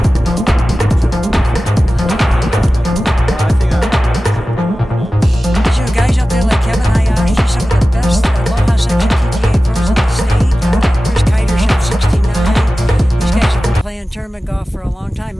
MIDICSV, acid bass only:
0, 0, Header, 1, 2, 480
1, 0, Start_track
1, 0, Tempo, 431655
1, 50, Time_signature, 4, 2, 24, 8
1, 15359, End_track
2, 0, Start_track
2, 0, Title_t, "Acid bass"
2, 0, Program_c, 0, 38
2, 48, Note_on_c, 0, 46, 84
2, 89, Note_off_c, 0, 46, 0
2, 171, Note_on_c, 0, 46, 77
2, 268, Note_off_c, 0, 46, 0
2, 288, Note_on_c, 0, 53, 77
2, 411, Note_on_c, 0, 58, 79
2, 428, Note_off_c, 0, 53, 0
2, 476, Note_off_c, 0, 58, 0
2, 528, Note_on_c, 0, 46, 104
2, 569, Note_off_c, 0, 46, 0
2, 652, Note_on_c, 0, 46, 83
2, 769, Note_on_c, 0, 58, 101
2, 786, Note_off_c, 0, 46, 0
2, 810, Note_off_c, 0, 58, 0
2, 891, Note_on_c, 0, 44, 98
2, 988, Note_off_c, 0, 44, 0
2, 1008, Note_on_c, 0, 46, 87
2, 1050, Note_off_c, 0, 46, 0
2, 1131, Note_on_c, 0, 46, 77
2, 1228, Note_off_c, 0, 46, 0
2, 1248, Note_on_c, 0, 53, 78
2, 1371, Note_on_c, 0, 58, 80
2, 1387, Note_off_c, 0, 53, 0
2, 1436, Note_off_c, 0, 58, 0
2, 1487, Note_on_c, 0, 46, 103
2, 1529, Note_off_c, 0, 46, 0
2, 1611, Note_on_c, 0, 46, 80
2, 1728, Note_on_c, 0, 58, 98
2, 1744, Note_off_c, 0, 46, 0
2, 1769, Note_off_c, 0, 58, 0
2, 1851, Note_on_c, 0, 44, 101
2, 1949, Note_off_c, 0, 44, 0
2, 1969, Note_on_c, 0, 46, 90
2, 2010, Note_off_c, 0, 46, 0
2, 2092, Note_on_c, 0, 46, 73
2, 2189, Note_off_c, 0, 46, 0
2, 2210, Note_on_c, 0, 53, 76
2, 2331, Note_on_c, 0, 58, 81
2, 2348, Note_off_c, 0, 53, 0
2, 2396, Note_off_c, 0, 58, 0
2, 2448, Note_on_c, 0, 46, 101
2, 2489, Note_off_c, 0, 46, 0
2, 2571, Note_on_c, 0, 46, 82
2, 2689, Note_on_c, 0, 58, 102
2, 2706, Note_off_c, 0, 46, 0
2, 2730, Note_off_c, 0, 58, 0
2, 2811, Note_on_c, 0, 44, 99
2, 2909, Note_off_c, 0, 44, 0
2, 2929, Note_on_c, 0, 46, 86
2, 2970, Note_off_c, 0, 46, 0
2, 3051, Note_on_c, 0, 46, 74
2, 3149, Note_off_c, 0, 46, 0
2, 3168, Note_on_c, 0, 53, 77
2, 3291, Note_on_c, 0, 58, 81
2, 3307, Note_off_c, 0, 53, 0
2, 3356, Note_off_c, 0, 58, 0
2, 3408, Note_on_c, 0, 46, 101
2, 3450, Note_off_c, 0, 46, 0
2, 3532, Note_on_c, 0, 46, 79
2, 3649, Note_on_c, 0, 58, 101
2, 3666, Note_off_c, 0, 46, 0
2, 3690, Note_off_c, 0, 58, 0
2, 3772, Note_on_c, 0, 44, 100
2, 3869, Note_off_c, 0, 44, 0
2, 3890, Note_on_c, 0, 46, 93
2, 3930, Note_off_c, 0, 46, 0
2, 4013, Note_on_c, 0, 46, 76
2, 4109, Note_off_c, 0, 46, 0
2, 4129, Note_on_c, 0, 53, 80
2, 4252, Note_on_c, 0, 58, 77
2, 4269, Note_off_c, 0, 53, 0
2, 4317, Note_off_c, 0, 58, 0
2, 4369, Note_on_c, 0, 46, 103
2, 4410, Note_off_c, 0, 46, 0
2, 4492, Note_on_c, 0, 46, 84
2, 4608, Note_on_c, 0, 58, 101
2, 4625, Note_off_c, 0, 46, 0
2, 4649, Note_off_c, 0, 58, 0
2, 4731, Note_on_c, 0, 44, 103
2, 4828, Note_off_c, 0, 44, 0
2, 4849, Note_on_c, 0, 46, 84
2, 4890, Note_off_c, 0, 46, 0
2, 4971, Note_on_c, 0, 46, 72
2, 5068, Note_off_c, 0, 46, 0
2, 5088, Note_on_c, 0, 53, 75
2, 5211, Note_on_c, 0, 58, 80
2, 5228, Note_off_c, 0, 53, 0
2, 5276, Note_off_c, 0, 58, 0
2, 5329, Note_on_c, 0, 46, 100
2, 5370, Note_off_c, 0, 46, 0
2, 5451, Note_on_c, 0, 46, 83
2, 5568, Note_on_c, 0, 58, 106
2, 5585, Note_off_c, 0, 46, 0
2, 5609, Note_off_c, 0, 58, 0
2, 5692, Note_on_c, 0, 44, 101
2, 5789, Note_off_c, 0, 44, 0
2, 5932, Note_on_c, 0, 46, 77
2, 6029, Note_off_c, 0, 46, 0
2, 6049, Note_on_c, 0, 53, 81
2, 6172, Note_on_c, 0, 58, 77
2, 6189, Note_off_c, 0, 53, 0
2, 6237, Note_off_c, 0, 58, 0
2, 6290, Note_on_c, 0, 46, 102
2, 6330, Note_off_c, 0, 46, 0
2, 6412, Note_on_c, 0, 46, 81
2, 6530, Note_on_c, 0, 58, 103
2, 6547, Note_off_c, 0, 46, 0
2, 6570, Note_off_c, 0, 58, 0
2, 6652, Note_on_c, 0, 44, 102
2, 6749, Note_off_c, 0, 44, 0
2, 6770, Note_on_c, 0, 46, 85
2, 6810, Note_off_c, 0, 46, 0
2, 6893, Note_on_c, 0, 46, 76
2, 6989, Note_off_c, 0, 46, 0
2, 7010, Note_on_c, 0, 53, 78
2, 7133, Note_on_c, 0, 58, 81
2, 7149, Note_off_c, 0, 53, 0
2, 7197, Note_off_c, 0, 58, 0
2, 7250, Note_on_c, 0, 46, 104
2, 7290, Note_off_c, 0, 46, 0
2, 7372, Note_on_c, 0, 46, 77
2, 7490, Note_on_c, 0, 58, 102
2, 7506, Note_off_c, 0, 46, 0
2, 7530, Note_off_c, 0, 58, 0
2, 7612, Note_on_c, 0, 44, 101
2, 7709, Note_off_c, 0, 44, 0
2, 7729, Note_on_c, 0, 46, 87
2, 7770, Note_off_c, 0, 46, 0
2, 7853, Note_on_c, 0, 46, 74
2, 7949, Note_off_c, 0, 46, 0
2, 7969, Note_on_c, 0, 53, 76
2, 8092, Note_on_c, 0, 58, 83
2, 8109, Note_off_c, 0, 53, 0
2, 8157, Note_off_c, 0, 58, 0
2, 8208, Note_on_c, 0, 46, 99
2, 8249, Note_off_c, 0, 46, 0
2, 8331, Note_on_c, 0, 46, 82
2, 8448, Note_on_c, 0, 58, 99
2, 8465, Note_off_c, 0, 46, 0
2, 8489, Note_off_c, 0, 58, 0
2, 8571, Note_on_c, 0, 44, 101
2, 8669, Note_off_c, 0, 44, 0
2, 8812, Note_on_c, 0, 46, 73
2, 8909, Note_off_c, 0, 46, 0
2, 8928, Note_on_c, 0, 53, 78
2, 9052, Note_on_c, 0, 58, 80
2, 9069, Note_off_c, 0, 53, 0
2, 9117, Note_off_c, 0, 58, 0
2, 9169, Note_on_c, 0, 46, 103
2, 9210, Note_off_c, 0, 46, 0
2, 9291, Note_on_c, 0, 46, 77
2, 9407, Note_on_c, 0, 58, 97
2, 9424, Note_off_c, 0, 46, 0
2, 9449, Note_off_c, 0, 58, 0
2, 9531, Note_on_c, 0, 44, 102
2, 9628, Note_off_c, 0, 44, 0
2, 9648, Note_on_c, 0, 46, 88
2, 9689, Note_off_c, 0, 46, 0
2, 9770, Note_on_c, 0, 46, 74
2, 9868, Note_off_c, 0, 46, 0
2, 9887, Note_on_c, 0, 53, 74
2, 10010, Note_on_c, 0, 58, 81
2, 10027, Note_off_c, 0, 53, 0
2, 10076, Note_off_c, 0, 58, 0
2, 10127, Note_on_c, 0, 46, 98
2, 10169, Note_off_c, 0, 46, 0
2, 10251, Note_on_c, 0, 46, 81
2, 10366, Note_on_c, 0, 58, 97
2, 10383, Note_off_c, 0, 46, 0
2, 10408, Note_off_c, 0, 58, 0
2, 10489, Note_on_c, 0, 44, 99
2, 10588, Note_off_c, 0, 44, 0
2, 10607, Note_on_c, 0, 46, 86
2, 10649, Note_off_c, 0, 46, 0
2, 10731, Note_on_c, 0, 46, 72
2, 10828, Note_off_c, 0, 46, 0
2, 10847, Note_on_c, 0, 53, 76
2, 10971, Note_on_c, 0, 58, 80
2, 10988, Note_off_c, 0, 53, 0
2, 11036, Note_off_c, 0, 58, 0
2, 11088, Note_on_c, 0, 46, 106
2, 11129, Note_off_c, 0, 46, 0
2, 11210, Note_on_c, 0, 46, 80
2, 11327, Note_on_c, 0, 58, 100
2, 11344, Note_off_c, 0, 46, 0
2, 11369, Note_off_c, 0, 58, 0
2, 11451, Note_on_c, 0, 44, 99
2, 11548, Note_off_c, 0, 44, 0
2, 11569, Note_on_c, 0, 46, 85
2, 11610, Note_off_c, 0, 46, 0
2, 11692, Note_on_c, 0, 46, 74
2, 11789, Note_off_c, 0, 46, 0
2, 11809, Note_on_c, 0, 53, 80
2, 11932, Note_on_c, 0, 58, 80
2, 11948, Note_off_c, 0, 53, 0
2, 11996, Note_off_c, 0, 58, 0
2, 12049, Note_on_c, 0, 46, 98
2, 12090, Note_off_c, 0, 46, 0
2, 12173, Note_on_c, 0, 46, 80
2, 12290, Note_on_c, 0, 58, 105
2, 12307, Note_off_c, 0, 46, 0
2, 12330, Note_off_c, 0, 58, 0
2, 12413, Note_on_c, 0, 44, 101
2, 12509, Note_off_c, 0, 44, 0
2, 12529, Note_on_c, 0, 46, 85
2, 12570, Note_off_c, 0, 46, 0
2, 12652, Note_on_c, 0, 46, 72
2, 12749, Note_off_c, 0, 46, 0
2, 12770, Note_on_c, 0, 53, 75
2, 12893, Note_on_c, 0, 58, 83
2, 12910, Note_off_c, 0, 53, 0
2, 12957, Note_off_c, 0, 58, 0
2, 13010, Note_on_c, 0, 46, 107
2, 13050, Note_off_c, 0, 46, 0
2, 13132, Note_on_c, 0, 46, 80
2, 13251, Note_on_c, 0, 58, 99
2, 13267, Note_off_c, 0, 46, 0
2, 13291, Note_off_c, 0, 58, 0
2, 13373, Note_on_c, 0, 44, 100
2, 13469, Note_off_c, 0, 44, 0
2, 13489, Note_on_c, 0, 46, 88
2, 13530, Note_off_c, 0, 46, 0
2, 13612, Note_on_c, 0, 46, 73
2, 13709, Note_off_c, 0, 46, 0
2, 13730, Note_on_c, 0, 53, 78
2, 13853, Note_on_c, 0, 58, 79
2, 13870, Note_off_c, 0, 53, 0
2, 13917, Note_off_c, 0, 58, 0
2, 13970, Note_on_c, 0, 46, 100
2, 14010, Note_off_c, 0, 46, 0
2, 14091, Note_on_c, 0, 46, 82
2, 14156, Note_off_c, 0, 46, 0
2, 14210, Note_on_c, 0, 46, 79
2, 14311, Note_off_c, 0, 46, 0
2, 14332, Note_on_c, 0, 44, 100
2, 14429, Note_off_c, 0, 44, 0
2, 14449, Note_on_c, 0, 46, 83
2, 14490, Note_off_c, 0, 46, 0
2, 14573, Note_on_c, 0, 46, 74
2, 14669, Note_off_c, 0, 46, 0
2, 14690, Note_on_c, 0, 53, 78
2, 14813, Note_on_c, 0, 58, 79
2, 14830, Note_off_c, 0, 53, 0
2, 14877, Note_off_c, 0, 58, 0
2, 14930, Note_on_c, 0, 46, 98
2, 14970, Note_off_c, 0, 46, 0
2, 15053, Note_on_c, 0, 46, 80
2, 15117, Note_off_c, 0, 46, 0
2, 15170, Note_on_c, 0, 46, 75
2, 15271, Note_off_c, 0, 46, 0
2, 15292, Note_on_c, 0, 44, 102
2, 15359, Note_off_c, 0, 44, 0
2, 15359, End_track
0, 0, End_of_file